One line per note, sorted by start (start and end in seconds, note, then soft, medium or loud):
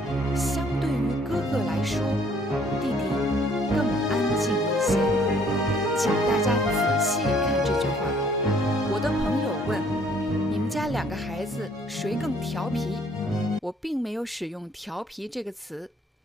0.00 0.68 G#4 soft
0.06 0.61 C#2 medium
0.06 1.32 C#3 medium
0.06 0.62 C#3 medium
0.06 1.11 F4 medium
0.06 0.14 F5 soft
0.06 1.00 F5 medium
0.27 1.09 C#4 soft
0.27 0.35 F5 soft
0.47 0.88 F4 soft
0.47 0.55 F5 soft
0.68 1.23 C#2 medium
0.68 1.24 C#3 medium
0.68 1.89 G#4 soft
0.68 0.76 F5 soft
0.89 1.32 F4 soft
0.89 0.97 F5 soft
1.09 1.32 C#4 soft
1.09 1.17 F5 soft
1.29 1.39 G#1 medium
1.29 2.52 G#2 medium
1.29 1.39 G#2 medium
1.29 1.49 C3 medium
1.29 1.67 C4 medium
1.29 1.68 C4 medium
1.29 3.66 G#4 medium
1.29 2.46 D#5 soft
1.29 1.86 F5 medium
1.50 1.58 G#1 soft
1.50 1.59 G#2 soft
1.50 1.59 G#3 soft
1.50 2.52 C4 soft
1.70 1.78 G#1 soft
1.70 1.79 G#2 soft
1.70 1.79 D#3 soft
1.70 1.90 C#4 medium
1.70 1.91 C#4 medium
1.70 2.52 D#4 soft
1.90 1.99 G#1 medium
1.90 1.99 G#2 medium
1.90 2.09 C3 medium
1.90 2.30 D#4 medium
1.90 2.29 G#4 medium
1.90 2.50 D#5 medium
2.10 2.18 G#1 soft
2.10 2.18 G#2 soft
2.10 2.19 G#3 soft
2.10 2.52 C5 soft
2.30 2.39 G4 medium
2.30 2.51 G4 medium
2.30 3.09 G#4 soft
2.49 2.59 C#2 medium
2.49 2.69 C#3 medium
2.49 3.71 C#3 medium
2.49 2.58 C#3 medium
2.49 2.89 F4 medium
2.49 2.91 F4 medium
2.49 3.69 C#5 medium
2.49 3.10 C#5 medium
2.49 3.67 F5 medium
2.70 2.78 C#2 medium
2.70 2.79 C#3 medium
2.70 2.78 G#3 soft
2.70 3.71 C#4 soft
2.89 2.98 C#2 medium
2.89 2.99 C#3 soft
2.89 2.98 F3 soft
2.89 4.89 G#3 medium
2.89 3.10 D#4 medium
3.09 3.18 C#2 medium
3.09 3.19 C#3 medium
3.09 3.29 C#3 medium
3.09 3.49 C#4 medium
3.09 3.50 C#4 medium
3.09 3.49 G#4 medium
3.09 3.69 F5 medium
3.30 3.38 C#2 medium
3.30 3.38 C#3 medium
3.30 3.38 G#3 soft
3.30 3.72 C#5 medium
3.49 3.69 F4 medium
3.49 3.58 F4 medium
3.49 4.28 G#4 medium
3.68 3.78 G#1 medium
3.68 4.90 G#2 medium
3.68 3.78 G#2 medium
3.68 3.88 D#3 medium
3.68 4.08 D#4 medium
3.68 4.86 G#4 medium
3.68 6.02 D#5 medium
3.68 4.88 D#5 medium
3.68 4.85 G#5 medium
3.89 3.97 G#1 medium
3.89 3.98 G#2 medium
3.89 3.98 C4 medium
3.89 4.90 C4 medium
4.09 4.17 G#1 medium
4.09 4.18 G#2 medium
4.09 4.18 G#3 medium
4.09 5.26 D#4 medium
4.09 4.28 G4 medium
4.09 4.29 G4 medium
4.29 4.36 G#1 medium
4.29 4.37 G#2 medium
4.29 4.47 D#3 medium
4.29 4.68 G#4 medium
4.29 4.67 G#4 medium
4.29 4.69 G#4 medium
4.48 4.57 G#1 medium
4.48 4.58 G#2 medium
4.48 4.57 C4 medium
4.48 4.89 C5 medium
4.67 4.89 G#4 medium
4.67 4.87 C5 loud
4.67 4.88 C5 medium
4.87 4.96 G1 medium
4.87 6.07 G2 medium
4.87 4.96 G2 medium
4.87 5.07 G3 medium
4.87 6.04 G4 medium
4.87 5.27 A#4 loud
4.87 5.27 A#4 medium
4.87 5.46 G5 medium
4.87 6.03 A#5 medium
5.08 5.15 G1 medium
5.08 5.17 G2 medium
5.08 6.07 A#3 medium
5.08 5.16 D#4 medium
5.26 5.35 G1 medium
5.26 5.35 G2 medium
5.26 5.36 A#3 medium
5.26 5.65 D#4 medium
5.26 5.46 G#4 loud
5.26 5.36 G#4 medium
5.47 5.55 G1 medium
5.47 5.55 G2 medium
5.47 5.66 G3 medium
5.47 5.85 G4 medium
5.47 5.85 A#4 medium
5.47 6.05 D#5 medium
5.66 5.75 G1 medium
5.66 5.75 G2 medium
5.66 6.44 D#4 medium
5.66 5.75 D#4 medium
5.86 6.06 A#4 medium
5.86 6.06 A#4 loud
5.86 6.07 A#4 medium
6.05 6.14 G#1 medium
6.05 6.14 G#2 medium
6.05 7.27 G#2 medium
6.05 6.24 D#3 loud
6.05 7.23 D#4 medium
6.05 6.45 G#4 loud
6.05 6.46 G#4 medium
6.05 7.22 D#5 medium
6.05 6.64 D#5 medium
6.05 7.25 C6 medium
6.26 6.34 G#1 medium
6.26 6.34 G#2 medium
6.26 7.27 C4 medium
6.26 6.34 C4 medium
6.45 6.54 G#1 medium
6.45 6.53 G#2 medium
6.45 6.54 G#3 soft
6.45 7.27 D#4 medium
6.45 6.65 C5 medium
6.65 6.74 G#1 medium
6.65 6.73 G#2 medium
6.65 6.84 D#3 medium
6.65 7.04 D#5 medium
6.65 7.04 F5 loud
6.65 7.04 F5 medium
6.65 7.83 G#5 medium
6.85 6.94 G#1 medium
6.85 6.93 G#2 medium
6.85 6.93 C4 medium
6.85 7.27 C5 medium
7.04 7.25 D#5 medium
7.04 7.14 D#5 medium
7.04 7.27 D#5 medium
7.24 7.32 C#2 medium
7.24 8.46 C#3 medium
7.24 7.33 C#3 medium
7.24 7.43 F3 medium
7.24 8.42 F4 medium
7.24 7.63 C#5 medium
7.24 8.42 C#5 medium
7.24 9.63 G#5 medium
7.44 7.52 C#2 medium
7.44 7.53 C#3 medium
7.44 8.46 C#4 medium
7.44 7.53 C#4 medium
7.63 7.72 C#2 medium
7.63 7.73 C#3 medium
7.63 7.72 G#3 medium
7.63 8.03 F4 medium
7.63 7.84 A#4 medium
7.83 7.92 C#2 medium
7.83 7.92 C#3 medium
7.83 8.03 F3 medium
7.83 8.44 G#4 medium
7.83 8.43 G#4 medium
7.83 8.23 C#5 medium
7.83 8.05 F5 medium
8.03 8.12 C#2 medium
8.03 8.13 C#3 medium
8.03 8.12 C#4 medium
8.03 8.46 F4 soft
8.03 8.23 G5 medium
8.23 8.44 F5 medium
8.43 8.52 G#1 medium
8.43 9.69 G#2 medium
8.43 8.53 G#2 medium
8.43 8.63 D#3 medium
8.43 8.84 C4 medium
8.43 10.71 D#4 medium
8.43 9.03 D#5 medium
8.43 10.67 D#5 medium
8.64 8.72 G#1 medium
8.64 8.73 G#2 medium
8.64 9.69 C4 soft
8.64 8.73 C4 soft
8.84 8.92 G#1 soft
8.84 8.94 G#2 soft
8.84 8.94 G#3 soft
8.84 9.05 C#4 medium
8.84 10.08 D#4 soft
9.04 9.12 G#1 medium
9.04 9.14 G#2 medium
9.04 9.25 D#3 medium
9.04 9.33 D#4 medium
9.04 9.45 D#4 medium
9.04 9.65 C5 medium
9.04 9.45 D#5 soft
9.24 9.32 G#1 soft
9.24 9.35 G#2 soft
9.24 9.35 C4 soft
9.24 9.68 C5 soft
9.46 9.66 F4 medium
9.46 9.67 F4 medium
9.46 10.28 D#5 soft
9.66 9.74 G1 medium
9.66 10.93 G2 soft
9.66 9.75 G2 medium
9.66 9.87 D#3 medium
9.66 10.69 D#4 medium
9.66 10.59 A#4 soft
9.66 10.71 A#5 soft
9.87 9.95 G1 soft
9.87 9.97 G2 soft
9.87 10.93 A#3 soft
9.87 9.96 A#3 soft
10.08 10.16 G1 soft
10.08 10.17 G2 soft
10.08 10.17 G3 soft
10.08 10.93 D#4 soft
10.29 10.37 G1 medium
10.29 10.49 G2 soft
10.29 10.49 D#3 medium
10.29 10.69 D#5 soft
10.49 10.57 G1 soft
10.49 10.71 G#2 medium
10.49 10.58 A#3 soft
10.49 10.93 A#4 soft
10.70 10.92 A#2 soft
10.70 12.04 C#3 soft
10.70 10.93 D#5 soft
10.78 12.07 G#3 soft
10.82 12.01 F4 soft
10.87 12.11 C#5 soft
10.91 11.29 C#2 soft
10.91 11.42 C#2 soft
10.91 11.11 G#4 soft
10.91 11.12 C#5 soft
10.91 11.11 F5 soft
11.12 11.31 G#4 soft
11.12 11.31 C#5 soft
11.12 11.31 F5 soft
11.32 11.52 G#4 soft
11.32 11.51 C#5 soft
11.32 11.50 F5 soft
11.51 12.03 C#2 soft
11.51 11.71 G#4 soft
11.51 11.71 C#5 soft
11.51 11.71 F5 soft
11.72 11.91 G#4 soft
11.72 11.90 C#5 soft
11.72 11.90 F5 soft
11.91 13.23 D#3 soft
11.91 12.12 G#4 soft
11.91 12.11 C#5 soft
11.91 12.09 F5 soft
11.98 13.26 G3 soft
12.03 13.28 F4 soft
12.07 13.30 A#4 soft
12.07 12.30 F5 soft
12.11 12.49 D#2 medium
12.11 12.62 D#2 soft
12.11 12.68 D#3 soft
12.11 12.31 G4 soft
12.11 12.30 A#4 soft
12.31 12.51 G4 soft
12.31 12.50 A#4 soft
12.31 12.50 F5 soft
12.51 12.71 G4 soft
12.51 12.70 A#4 soft
12.51 12.70 F5 soft
12.71 13.21 D#2 medium
12.71 12.91 G4 soft
12.71 12.90 A#4 soft
12.71 12.89 F5 soft
12.90 13.11 G4 soft
12.90 13.10 A#4 soft
12.90 13.10 F5 soft
13.11 13.59 G#2 soft
13.11 13.31 G4 soft
13.11 13.31 A#4 soft
13.11 13.30 F5 soft
13.17 13.59 G#3 soft
13.22 13.59 F#4 soft
13.26 13.59 C5 soft
13.26 13.48 C5 soft
13.26 13.49 F#5 soft
13.31 13.59 G#1 medium
13.31 13.59 G#2 medium
13.31 13.50 G#4 soft
13.49 13.59 G#4 soft
13.49 13.59 C5 soft
13.49 13.59 F#5 soft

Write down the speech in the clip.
相对于哥哥来说，弟弟更安静一些。请大家仔细看这句话。我的朋友问：“你们家两个孩子谁更调皮？”我并没有使用“调皮”这个词，